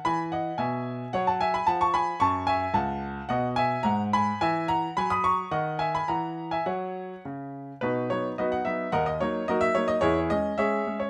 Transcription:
X:1
M:2/4
L:1/16
Q:1/4=109
K:F#dor
V:1 name="Grand piano"
[gb]2 [df]2 [eg]4 | [cf] [fa] [eg] [gb] [fa] [ac'] [gb]2 | [ac']2 [eg]2 [fa]4 | [K:B] [df]2 [eg]2 [fa]2 [gb]2 |
[eg]2 [fa]2 [gb] [bd'] [ac']2 | [df]2 [eg] [gb] [fa]3 [eg] | [cf]4 z4 | [DFB]2 c2 [FBd] f e2 |
[Adf] d c2 [FAd] e c d | [EGc]2 d2 [Gce]3 c |]
V:2 name="Grand piano" clef=bass
E,4 B,,4 | F,4 ^E,4 | F,,4 C,,4 | [K:B] B,,4 G,,4 |
E,4 F,4 | D,4 E,4 | F,4 C,4 | B,,2 [F,B,D]2 [F,B,D]2 [F,B,D]2 |
D,,2 [F,A,D]2 [F,A,D]2 [F,A,D]2 | E,,2 [G,C]2 [G,C]2 [G,C]2 |]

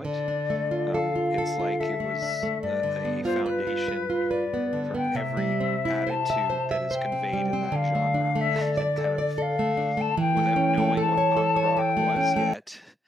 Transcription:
X:1
M:3/4
L:1/16
Q:1/4=72
K:Ddor
V:1 name="Flute"
d4 f4 e4 | d3 c B4 d3 g | e4 a3 z g4 | f3 e d4 f3 a |
[K:Aphr] g4 a4 g4 |]
V:2 name="Nylon-string guitar"
D, D A, F A F A F A A, D A, | G,, D, B, F B F B F B B, D, B, | C, G, C E c e c e c C G, C | D, A, D A, A d A d A A, D A, |
[K:Aphr] E, A, ^C A, A ^c A c A A, C A, |]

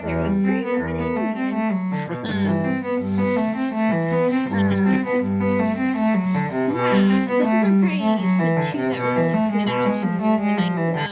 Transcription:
X:1
M:3/4
L:1/16
Q:1/4=82
K:Em
V:1 name="Cello" clef=bass
E,, G, C B, E,, B, A, C A, F, D, B,, | G,, E, C B, G,, B, A, C A, E, B, C | G,, G, C B, G,, B, A, C A, F, D, C, | B,, G, C B, A, G, F, A, F, E, D, C, |
[K:Ephr] B,, E, A, ^G, B,, G, F, A, G, F, E, D, |]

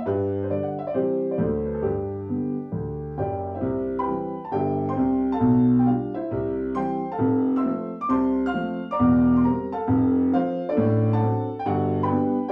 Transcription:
X:1
M:4/4
L:1/16
Q:"Swing" 1/4=134
K:G
V:1 name="Grand piano"
[GB]3 c d f e d [Gc]3 d [Ac]2 B A | [DG]12 [Gdg]3 [Ece]- | [K:C] [Ece]3 [Bgb]4 a [Geg]3 [cgc']4 [Afa]- | [Afa]3 g [Ff]2 [Ece]4 z2 [cgc']3 [Afa]- |
[Afa]3 [ec'e']4 d' [cac']3 [fc'f']4 [d_bd']- | [d_bd']3 c' [_Bb]2 [Afa]4 z2 [Fcf]3 [DAd]- | [K:G] [DAd]3 [Afa]4 g [Ff]3 [Bgb]4 z |]
V:2 name="Grand piano" clef=bass
G,,4 [D,G,D]4 [C,E,G,C]4 [D,,D,F,A,]4 | G,,4 [D,G,B,]4 D,,4 [F,,,F,,]4 | [K:C] [C,,C,]4 [E,G,C]4 [G,,,G,,]4 [C,,C,]4 | [B,,,B,,]4 [G,D]4 [C,,C,]4 [E,G,C]4 |
[F,,,F,,]4 [F,A,C]4 [C,,C,]4 [F,A,C]4 | [E,,,E,,]4 [G,C]4 [F,,,F,,]4 [F,C]4 | [K:G] [A,,,A,,]4 [F,CD]4 [G,,,G,,]4 [G,B,D]4 |]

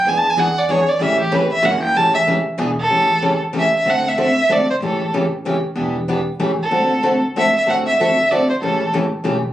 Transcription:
X:1
M:3/4
L:1/8
Q:"Swing" 1/4=189
K:Amix
V:1 name="Violin"
(3^g a g f d c d | e G B e f g | a e z3 A- | A3 z e e |
f e e2 d =c | A2 z4 | z4 z A- | A3 z e e |
f e e2 d =c | A2 z4 |]
V:2 name="Steel-string acoustic guitar"
[E,B,D^G] z [E,B,DG] z [E,B,DG] z | [C,E,A,CG] z [C,E,A,CG] z [C,E,^A,CF] z | [C,E,A,CG] z [C,E,A,CG] z [E,B,D^G] z | [C,E,A,CG] z [C,E,A,CG] z [C,E,A,CG] z |
[D,A,=CFA] z [D,A,CFA] z [D,A,CFA] z | [C,E,A,CG] z [C,E,A,CG] z [C,E,A,CG] z | [E,B,DG] z [E,B,DG] z [C,E,A,CG] z | [D,A,=CFA] z [D,A,CFA] z [D,A,CFA] z |
[D,A,=CFA] z [D,A,CFA] z [D,A,CFA] z | [C,E,A,CG] z [C,E,A,CG] z [C,E,A,CG] z |]
V:3 name="Upright bass" clef=bass
E,,6 | A,,,4 F,,,2 | A,,,4 E,,,2 | A,,,6 |
D,,6 | A,,,6 | E,,,4 A,,,2 | D,,6 |
A,,,6 | A,,,2 A,,,2 B,,,2 |]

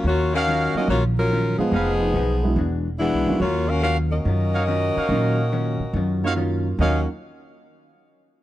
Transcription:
X:1
M:4/4
L:1/8
Q:"Swing" 1/4=142
K:Ebm
V:1 name="Trumpet section"
z [EGdf]3 z4 | [EAcf] z6 z | z4 z [EGdf] z [EGdf]- | [EGdf]2 z3 [EGdf] z2 |
[EGdf] z6 z |]
V:2 name="Saxophone section"
[B,FGd] [DGBf]2 [DGBe] [B,FGd] [G,DFB]2 [F,CEA]- | [F,CEA]4- [F,CEA] z [^G,=B,=D=E]2 | [B,FGd] [DGBf] [DGBf] [DGBe]4- [DGBe]- | [DGBe]6 z2 |
[DGBe] z6 z |]
V:3 name="Grand piano"
z3 [G,B,DEF] z3 [F,A,CEF] | z3 [G,A,C=D_F] z3 [^F,B,_DE=F] | z8 | [G,B,DEF] z4 [G,B,DEF]3 |
[G,B,DEF] z6 z |]
V:4 name="Hollow-body jazz guitar"
[E,G,DF] z [E,G,DF] z [E,G,DF] z [E,G,DF] z | [F,CEA] z [F,CEA] z [=E,^G,=D^F] z [E,G,DF] z | [E,G,DF] z [E,G,DF] z [E,G,DF] z [E,G,DF] z | [E,G,DF] z [E,G,DF] z [E,G,DF] z [E,G,DF] z |
[E,G,DF] z6 z |]
V:5 name="Upright bass" clef=bass
E,,3 z B,,,3 z | F,,,2 C,,2 =E,,,2- (3E,,, =B,,, =D,, | E,,4 G,,3 z | B,,3 z G,,4 |
E,, z6 z |]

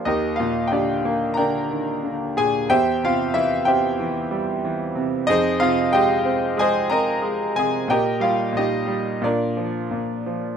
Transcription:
X:1
M:4/4
L:1/8
Q:1/4=91
K:Eb
V:1 name="Grand piano"
[EGBe] [Ff] [Gdg]2 [Bdgb]2 z [Aa] | [Gc=eg] [Ff] [=Ee] [Geg]4 z | [EAce] [Ff] [Geg]2 [Acea] [Beb]2 [Aa] | [GBeg] [Ff] [EGe]2 [DFBd]3 z |]
V:2 name="Grand piano" clef=bass
E,, B,, D, B, D, E, D, B,, | =E,, C, =E, C E, G, E, C, | F,, C, A, C A, C A, C, | B,, G, B,, G, B,, F, B,, F, |]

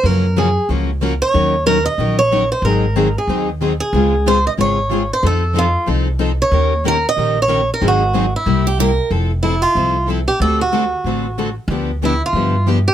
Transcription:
X:1
M:4/4
L:1/8
Q:"Swing" 1/4=186
K:Ebdor
V:1 name="Steel-string acoustic guitar"
B2 A2 z3 d- | d2 B e2 d2 c | B3 A2 z2 A- | A2 c e d3 c |
=A2 F2 z3 d- | d2 B e2 d2 B | G3 _F2 z3 | [K:F] z2 E F3 z G |
A ^F6 z | z2 E F3 z G |]
V:2 name="Steel-string acoustic guitar"
z8 | z8 | z8 | z8 |
z8 | z8 | z4 z =G B2 | [K:F] z8 |
z8 | z8 |]
V:3 name="Steel-string acoustic guitar"
[D,F,B,DG] z [D,F,B,DG] z [D,F,B,DG] z [D,F,B,DG] z | [E,G,DEB] z [E,G,DEB] z [E,G,DEB] z [E,G,DEB] z | [E,G,CEA] z [E,G,CEA] z [E,G,CEA] z [E,G,CEA] z | [D,A,CFA] z [D,A,CFA] z [D,A,CFA] z [D,A,CFA] z |
[F,CE=A] z [F,CEA] z [F,CEA] z [F,CEA] z | [E,B,D=GB] z [E,B,DGB] z [E,B,DGB] z [E,B,DGB] z | [E,G,CEA] z [E,G,CEA] z [C,=G,B,=E=G] z [C,G,B,EG] z | [K:F] [F,CEA] z [F,CEA] z [F,CEA] z [F,CEA] z |
[D,A,C^FA] z [D,A,CFA] z [D,A,CFA] z [D,A,CFA] z | [D,F,=B,DG] z [D,F,B,DG] z [D,F,B,DG] z [D,F,B,DG] z |]
V:4 name="Steel-string acoustic guitar"
[G,DFB] z [G,DFB] z [G,DFB] z [G,DFB] z | [E,G,DEB] z [E,G,DEB] z [E,G,DEB] z [E,G,DEB] z | [E,G,CEA] z [E,G,CEA] z [E,G,CEA] z [E,G,CEA] z | [D,A,CFA] z [D,A,CFA] z [D,A,CFA] z [D,A,CFA] z |
[F,CE=A] z [F,CEA] z [F,CEA] z [F,CEA] z | [E,B,D=GB] z [E,B,DGB] z [E,B,DGB] z [E,B,DGB] z | [E,G,CEA] z [E,G,CEA] z [C,=G,B,=E=G] z [C,G,B,EG] z | [K:F] [F,CEA] z [F,CEA] z [F,CEA] z [F,CEA] z |
[D,A,C^FA] z [D,A,CFA] z [D,A,CFA] z [D,A,CFA] z | [D,F,=B,DG] z [D,F,B,DG] z [D,F,B,DG] z [D,F,B,DG] z |]
V:5 name="Upright bass" clef=bass
G,,4 D,,4 | E,,4 B,,,4 | A,,,4 E,,4 | D,,4 A,,,4 |
F,,4 C,,4 | E,,4 B,,,4 | A,,,4 C,,4 | [K:F] F,,,4 C,,4 |
D,,4 A,,,4 | D,,4 G,,4 |]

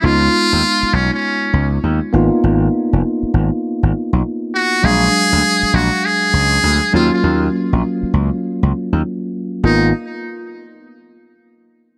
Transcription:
X:1
M:4/4
L:1/16
Q:"Swing 16ths" 1/4=100
K:G#dor
V:1 name="Muted trumpet"
E6 C C4 z4 z | z12 z2 F2 | G6 F2 G6 E E- | E z12 z3 |
D2 z12 z2 |]
V:2 name="Tine electric piano"
[G,B,DE]12- [G,B,DE]2 [A,B,DE]2- | [A,B,DE]12- [A,B,DE]2 z2 | [F,G,=De]12- [F,G,De]2 [F,A,CE]2- | [F,A,CE]12- [F,A,CE]2 z2 |
[A,B,DE]2 z12 z2 |]
V:3 name="Slap bass" clef=bass
C,,2 z D,, z2 B,,, z3 C,,2 D,, z G,,, z | G,,,2 z E,,, z2 G,,, z2 G,,, z B,,, z4 | A,,,2 z =D,, z2 A,,, z3 C,,2 D,, z ^D,, z | D,,2 z A,,, z2 C,, z2 C,, z D,, z4 |
G,,,2 z12 z2 |]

